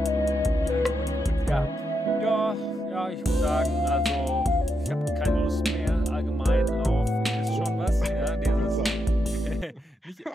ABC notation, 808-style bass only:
X:1
M:4/4
L:1/16
Q:"Swing 16ths" 1/4=75
K:Ddor
V:1 name="808-style bass" clef=bass
^C,,2 C,,4 C,, ^C, z8 | D,,6 D,,2 D, D,, D,,3 D,,3 | A,,,2 A,,4- A,, A,,,3 A,,,3 A,,, A,,,2 |]